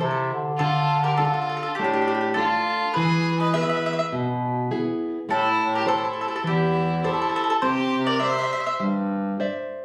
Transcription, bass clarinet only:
0.00 0.29 C3 medium
0.33 0.57 D3 medium
0.60 0.81 D3 medium
0.93 1.49 D3 medium
1.78 2.55 A2 medium
2.96 3.17 E3 medium
3.27 3.83 E3 medium
4.13 4.73 B2 medium
5.29 5.49 A2 medium
5.61 6.16 A2 medium
6.45 7.21 E2 medium
7.62 7.83 C3 medium
7.94 8.50 C3 medium
8.80 9.42 G2 medium

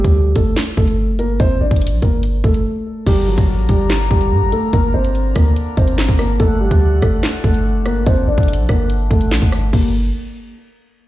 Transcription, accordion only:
3.07 9.69 D3 medium
3.07 6.37 A#3 medium
3.07 6.37 A#4 medium
6.40 9.70 A3 medium
6.40 9.70 F#5 medium
9.73 9.93 D3 medium
9.73 9.93 G3 medium
9.73 9.93 A#3 medium
9.73 9.93 G4 medium

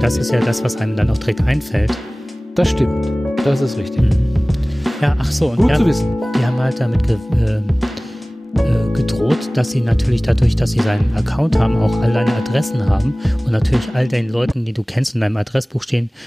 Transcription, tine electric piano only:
0.00 2.58 A3 medium
0.00 2.59 D4 medium
0.00 2.60 E4 medium
0.00 2.61 F#4 medium
0.00 2.62 C#5 medium
2.61 5.55 A3 medium
2.61 5.56 D4 medium
2.61 5.56 E4 medium
2.67 5.57 F#4 medium
2.67 2.74 C5 medium
2.75 5.62 C#5 medium
5.58 8.51 A3 medium
5.58 8.52 C#4 medium
5.58 8.53 E4 medium
5.63 8.55 B4 medium
5.63 8.54 G#5 medium
8.53 11.47 A3 medium
8.53 11.48 C#4 medium
8.53 11.49 E4 medium
8.59 11.50 G#4 medium
8.59 11.51 B4 medium
11.50 14.44 A3 medium
11.50 14.44 C#4 medium
11.50 14.45 E4 medium
11.56 14.47 B4 medium
11.56 14.46 G#5 medium
14.46 14.53 A3 medium
14.46 14.53 C#4 medium
14.46 14.53 E4 medium

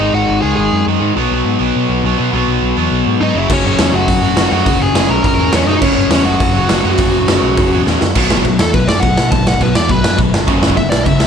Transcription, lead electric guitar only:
0.00 0.11 D#4 medium
0.00 0.12 D#5 loud
0.14 0.41 F#4 medium
0.14 0.41 F#5 medium
0.41 0.54 G#4 medium
0.41 0.56 G#5 loud
0.55 0.84 G#4 medium
0.55 0.84 G#5 loud
3.21 3.34 D#4 medium
3.21 3.36 D#5 medium
3.38 3.50 E4 medium
3.38 3.52 E5 medium
3.51 3.64 C#4 medium
3.51 3.66 C#5 medium
3.67 3.93 C#4 medium
3.67 3.96 C#5 medium
3.94 4.48 F#4 medium
3.94 4.52 F#5 medium
4.52 4.79 F#4 medium
4.52 4.82 F#5 loud
4.81 5.08 G#4 medium
4.81 5.08 G#5 medium
5.10 5.24 A#4 medium
5.10 5.24 A#5 loud
5.26 5.52 A#4 medium
5.26 5.55 A#5 loud
5.55 5.68 C#4 medium
5.55 5.66 C#5 medium
5.66 5.81 D#4 medium
5.66 5.81 D#5 loud
5.82 5.95 C#4 medium
5.82 5.94 C#5 loud
5.95 6.23 C#4 medium
5.95 6.23 C#5 medium
6.25 7.81 F#4 medium
6.25 7.81 F#5 medium
8.61 8.74 A4 medium
8.75 8.88 B4 medium
8.88 9.02 D5 medium
9.00 9.29 F#5 medium
9.31 9.48 A5 medium
9.48 9.61 F#5 medium
9.63 9.75 B4 medium
9.75 9.91 D5 medium
9.91 10.18 B4 loud
10.77 10.90 E5 loud
10.90 11.06 D5 medium
11.06 11.26 E5 medium

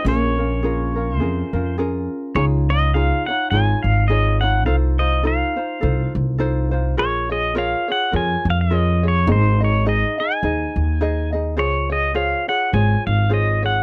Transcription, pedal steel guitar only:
0.08 1.15 C#5 medium
1.15 1.76 C5 medium
2.36 2.45 C#5 loud
2.70 2.95 D#5 medium
2.94 3.28 F5 medium
3.26 3.50 F#5 medium
3.50 3.85 G#5 loud
3.83 4.09 F5 medium
4.08 4.42 D#5 medium
4.41 4.66 F#5 loud
4.66 4.75 F5 loud
4.99 5.25 D#5 medium
5.27 6.12 F5 medium
6.99 7.32 C#5 loud
7.32 7.54 D#5 medium
7.58 7.90 F5 loud
7.92 8.15 F#5 loud
8.16 8.48 G#5 loud
8.50 8.60 F5 medium
8.61 9.06 D#5 loud
9.08 9.31 C#5 medium
9.32 9.63 C5 medium
9.64 9.88 C#5 medium
9.89 10.21 D#5 medium
10.20 11.30 G#5 medium
11.59 11.92 C#5 medium
11.92 12.14 D#5 medium
12.16 12.49 F5 loud
12.49 12.74 F#5 loud
12.74 13.06 G#5 loud
13.07 13.32 F5 loud
13.34 13.65 D#5 medium
13.66 13.83 F#5 loud

